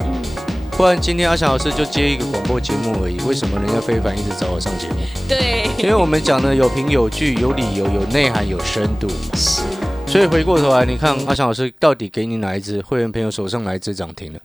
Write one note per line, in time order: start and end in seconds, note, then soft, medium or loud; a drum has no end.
0.00 0.10 D#2 loud
0.00 1.68 F#3 medium
0.00 1.68 G#3 medium
0.00 1.69 A#3 medium
0.00 1.69 C#4 medium
0.00 0.18 F4 loud
0.00 0.18 F#4 medium
0.00 0.18 G#4 medium
0.00 0.18 C#5 loud
0.00 1.69 F5 medium
0.00 cabasa soft
0.13 snare soft
0.13 shaker soft
0.24 0.35 D#1 medium
0.24 open hi-hat loud
0.24 cabasa medium
0.37 0.46 D#2 soft
0.37 0.55 F4 medium
0.37 0.55 F#4 medium
0.37 0.55 G#4 medium
0.37 0.55 C#5 medium
0.37 closed hi-hat medium
0.37 cabasa soft
0.37 shaker medium
0.48 0.69 D#2 medium
0.48 kick loud
0.48 snare loud
0.48 closed hi-hat medium
0.48 cabasa soft
0.48 shaker medium
0.62 shaker soft
0.72 0.84 D#1 loud
0.72 1.11 F4 medium
0.72 1.11 F#4 medium
0.72 1.11 G#4 medium
0.72 1.11 C#5 medium
0.72 open hi-hat medium
0.72 cabasa medium
0.87 closed hi-hat medium
0.87 cabasa soft
0.87 shaker medium
0.97 1.08 D#2 medium
0.97 kick loud
0.97 closed hi-hat medium
0.97 cabasa soft
0.97 shaker medium
1.11 shaker soft
1.22 1.42 D#1 medium
1.22 open hi-hat loud
1.22 cabasa medium
1.36 closed hi-hat medium
1.36 cabasa soft
1.36 shaker medium
1.46 1.67 D#2 loud
1.46 muted clean electric guitar stroke medium
1.46 kick loud
1.46 snare loud
1.46 closed hi-hat medium
1.46 cabasa soft
1.60 1.78 F4 medium
1.60 1.78 F#4 medium
1.60 1.78 G#4 medium
1.60 1.78 C#5 loud
1.60 shaker soft
1.71 1.82 D#1 medium
1.71 1.93 F#3 medium
1.71 1.93 G#3 medium
1.71 1.93 A#3 medium
1.71 1.93 C#4 medium
1.71 1.93 F4 medium
1.71 open hi-hat medium
1.71 cabasa medium
1.85 closed hi-hat medium
1.85 cabasa soft
1.85 shaker medium
1.95 2.07 C#2 loud
1.95 3.65 D#3 medium
1.95 3.65 G#3 medium
1.95 3.65 A#3 medium
1.95 3.65 C#4 medium
1.95 2.15 D#4 loud
1.95 2.15 F4 medium
1.95 3.66 F4 medium
1.95 2.15 A#4 loud
1.95 kick loud
1.95 closed hi-hat medium
1.95 cabasa soft
1.95 shaker medium
2.10 shaker soft
2.20 2.31 C#3 medium
2.20 open hi-hat loud
2.20 cabasa medium
2.34 2.43 C#2 soft
2.34 2.52 D#4 medium
2.34 2.52 F4 medium
2.34 2.52 A#4 medium
2.34 closed hi-hat medium
2.34 cabasa soft
2.34 shaker medium
2.45 2.65 C#2 medium
2.45 kick loud
2.45 snare loud
2.45 closed hi-hat medium
2.45 cabasa soft
2.59 shaker soft
2.69 2.80 C#3 loud
2.69 3.08 D#4 medium
2.69 3.08 F4 medium
2.69 3.08 A#4 medium
2.69 open hi-hat loud
2.69 cabasa medium
2.83 closed hi-hat medium
2.83 cabasa soft
2.83 shaker medium
2.94 3.05 C#2 medium
2.94 kick loud
2.94 closed hi-hat medium
2.94 cabasa soft
2.94 shaker medium
3.08 shaker soft
3.18 3.39 C#3 medium
3.18 open hi-hat loud
3.18 cabasa medium
3.33 closed hi-hat medium
3.33 cabasa soft
3.33 shaker medium
3.43 3.64 C#2 loud
3.43 muted clean electric guitar stroke medium
3.43 kick loud
3.43 snare loud
3.43 closed hi-hat medium
3.43 cabasa soft
3.57 3.75 D#4 loud
3.57 3.75 F4 loud
3.57 3.75 G#4 loud
3.57 shaker soft
3.67 3.79 C#3 medium
3.67 3.90 D#3 medium
3.67 3.90 G#3 medium
3.67 3.90 A#3 medium
3.67 3.90 C#4 medium
3.67 3.90 F4 medium
3.67 open hi-hat medium
3.67 cabasa medium
3.81 closed hi-hat medium
3.81 cabasa soft
3.81 shaker medium
3.92 4.04 F#2 loud
3.92 5.61 F#3 medium
3.92 5.62 G#3 medium
3.92 5.62 A#3 medium
3.92 5.62 C#4 medium
3.92 4.11 F4 loud
3.92 4.11 F#4 medium
3.92 4.12 A#4 loud
3.92 5.62 F5 loud
3.92 kick loud
3.92 closed hi-hat medium
3.92 cabasa soft
3.92 shaker medium
4.07 snare soft
4.07 shaker soft
4.17 4.28 F#1 medium
4.17 open hi-hat loud
4.17 cabasa medium
4.30 4.39 F#2 soft
4.30 4.48 F4 medium
4.30 4.48 F#4 medium
4.30 4.48 A#4 medium
4.30 closed hi-hat medium
4.30 cabasa soft
4.30 shaker medium
4.41 4.62 F#2 medium
4.41 kick loud
4.41 snare loud
4.41 closed hi-hat soft
4.41 cabasa soft
4.41 shaker medium
4.56 shaker soft
4.66 4.77 F#1 loud
4.66 5.04 F4 medium
4.66 5.04 F#4 medium
4.66 5.05 A#4 medium
4.66 open hi-hat loud
4.66 cabasa medium
4.80 closed hi-hat medium
4.80 cabasa soft
4.80 shaker medium
4.91 5.02 F#2 medium
4.91 kick loud
4.91 closed hi-hat medium
4.91 cabasa soft
4.91 shaker medium
5.04 shaker soft
5.15 5.36 F#1 medium
5.15 open hi-hat loud
5.15 cabasa medium
5.29 closed hi-hat medium
5.29 cabasa soft
5.29 shaker medium
5.39 5.60 F#2 loud
5.39 muted clean electric guitar stroke medium
5.39 kick loud
5.39 snare loud
5.39 closed hi-hat medium
5.39 cabasa soft
5.39 shaker medium
5.53 5.71 F4 medium
5.53 5.71 F#4 medium
5.53 5.71 A#4 loud
5.53 shaker soft
5.64 5.76 F#1 medium
5.64 5.86 F#3 medium
5.64 5.86 G#3 medium
5.64 5.86 A#3 medium
5.64 5.87 C#4 medium
5.64 5.87 F4 medium
5.64 open hi-hat loud
5.64 cabasa medium
5.79 closed hi-hat medium
5.79 cabasa soft
5.79 shaker medium
5.88 6.00 G#2 loud
5.88 7.47 F#3 medium
5.88 7.47 A#3 medium
5.88 7.48 C4 medium
5.88 7.48 D#4 medium
5.88 6.08 F4 loud
5.88 6.08 F#4 medium
5.88 6.08 A#4 loud
5.88 6.08 C5 loud
5.88 7.48 F5 loud
5.88 kick loud
5.88 closed hi-hat soft
5.88 cabasa soft
5.88 shaker medium
6.03 snare soft
6.03 shaker soft
6.14 6.25 G#1 medium
6.14 open hi-hat loud
6.14 cabasa medium
6.27 6.36 G#2 soft
6.27 6.45 F4 medium
6.27 6.45 F#4 medium
6.27 6.45 A#4 medium
6.27 6.45 C5 medium
6.27 closed hi-hat medium
6.27 cabasa soft
6.27 shaker medium
6.38 6.59 G#2 medium
6.38 kick loud
6.38 snare loud
6.38 closed hi-hat soft
6.38 cabasa soft
6.38 shaker medium
6.52 shaker soft
6.62 6.74 G#1 loud
6.62 7.01 F4 medium
6.62 7.01 F#4 medium
6.62 7.01 A#4 medium
6.62 7.01 C5 medium
6.62 open hi-hat loud
6.62 cabasa medium
6.77 closed hi-hat medium
6.77 cabasa soft
6.77 shaker medium
6.87 6.99 G#2 medium
6.87 kick loud
6.87 closed hi-hat soft
6.87 cabasa soft
6.87 shaker medium
7.01 shaker soft
7.12 7.33 G#1 medium
7.12 open hi-hat loud
7.12 cabasa medium
7.25 closed hi-hat medium
7.25 cabasa soft
7.25 shaker medium
7.36 7.57 G#2 loud
7.36 muted clean electric guitar stroke medium
7.36 kick loud
7.36 snare loud
7.36 closed hi-hat soft
7.36 cabasa soft
7.36 shaker medium
7.50 7.83 F#3 medium
7.50 7.83 A#3 medium
7.50 7.83 C4 medium
7.50 7.83 D#4 medium
7.50 7.68 F4 loud
7.50 7.68 F#4 medium
7.50 7.68 A#4 loud
7.50 7.68 C5 loud
7.50 7.83 F5 medium
7.50 shaker soft
7.61 7.72 G#1 medium
7.61 open hi-hat medium
7.61 cabasa medium
7.75 closed hi-hat medium
7.75 cabasa soft
7.75 shaker medium
7.85 7.97 D#2 loud
7.85 9.55 F#3 medium
7.85 9.55 G#3 medium
7.85 9.55 A#3 medium
7.85 9.56 C#4 medium
7.85 8.05 F4 loud
7.85 8.05 F#4 loud
7.85 8.05 G#4 loud
7.85 8.05 C#5 loud
7.85 9.56 F5 medium
7.85 kick loud
7.85 closed hi-hat soft
7.85 cabasa soft
7.85 shaker medium
7.99 snare soft
7.99 shaker soft
8.10 8.22 D#1 medium
8.10 open hi-hat loud
8.10 cabasa medium
8.23 8.33 D#2 soft
8.23 8.42 F4 medium
8.23 8.42 F#4 medium
8.23 8.42 G#4 medium
8.23 8.42 C#5 medium
8.23 closed hi-hat medium
8.23 cabasa soft
8.23 shaker medium
8.35 8.55 D#2 medium
8.35 kick loud
8.35 snare loud
8.35 closed hi-hat soft
8.35 cabasa soft
8.35 shaker medium
8.49 shaker soft
8.59 8.71 D#1 loud
8.59 8.98 F4 medium
8.59 8.98 F#4 medium
8.59 8.98 G#4 medium
8.59 8.98 C#5 medium
8.59 open hi-hat medium
8.59 cabasa medium
8.73 closed hi-hat medium
8.73 cabasa soft
8.73 shaker medium
8.84 8.95 D#2 loud
8.84 kick loud
8.84 closed hi-hat soft
8.84 cabasa soft
8.84 shaker medium
8.98 shaker soft
9.09 9.29 D#1 medium
9.09 open hi-hat loud
9.09 cabasa medium
9.23 closed hi-hat medium
9.23 cabasa soft
9.23 shaker medium
9.33 9.54 D#2 loud
9.33 muted clean electric guitar stroke medium
9.33 kick loud
9.33 snare loud
9.33 closed hi-hat soft
9.33 cabasa soft
9.33 shaker medium
9.47 9.65 F4 loud
9.47 9.65 F#4 loud
9.47 9.65 G#4 loud
9.47 9.65 C#5 loud
9.47 shaker soft
9.57 9.69 D#1 medium
9.57 9.80 F#3 medium
9.57 9.80 G#3 medium
9.57 9.80 A#3 medium
9.57 9.80 C#4 medium
9.57 9.80 F4 medium
9.57 open hi-hat medium
9.57 cabasa medium
9.72 closed hi-hat medium
9.72 cabasa soft
9.72 shaker medium
9.82 9.94 C#2 loud
9.82 11.36 D#3 medium
9.82 11.36 G#3 medium
9.82 11.36 A#3 medium
9.82 11.36 C#4 medium
9.82 10.02 D#4 loud
9.82 10.02 F4 loud
9.82 11.36 F4 medium
9.82 10.02 A#4 loud
9.82 kick loud
9.82 closed hi-hat medium
9.82 cabasa soft
9.82 shaker medium
9.96 shaker soft
10.07 10.18 C#3 medium
10.07 open hi-hat loud
10.07 cabasa medium
10.21 10.30 C#2 soft
10.21 10.38 D#4 medium
10.21 10.39 F4 medium
10.21 10.39 A#4 loud
10.21 closed hi-hat medium
10.21 cabasa soft
10.21 shaker medium
10.32 10.52 C#2 medium
10.32 kick loud
10.32 snare loud
10.32 closed hi-hat medium
10.32 cabasa soft
10.46 shaker soft
10.56 10.67 C#3 loud
10.56 10.95 D#4 medium
10.56 10.95 F4 medium
10.56 10.95 A#4 medium
10.56 open hi-hat medium
10.56 cabasa medium
10.70 closed hi-hat medium
10.70 cabasa soft
10.70 shaker medium
10.81 10.92 C#2 medium
10.81 kick loud
10.81 closed hi-hat medium
10.81 cabasa soft
10.81 shaker medium
10.95 shaker soft
11.05 11.26 C#3 medium
11.05 open hi-hat loud
11.05 cabasa medium
11.19 closed hi-hat medium
11.19 cabasa soft
11.19 shaker medium
11.29 11.36 C#2 loud
11.29 muted clean electric guitar stroke medium
11.29 kick loud
11.29 snare loud
11.29 closed hi-hat medium
11.29 cabasa soft
11.29 shaker medium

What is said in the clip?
嗯。不然今天阿翔老师就接一个广播节目而已，为什么人家非凡一直找我上节目？对，因为我们讲的有凭有据、有理由、有内涵、有深度嘛。是。所以回过头来，你看阿翔老师到底给你哪一只会员朋友手上哪一只涨停了？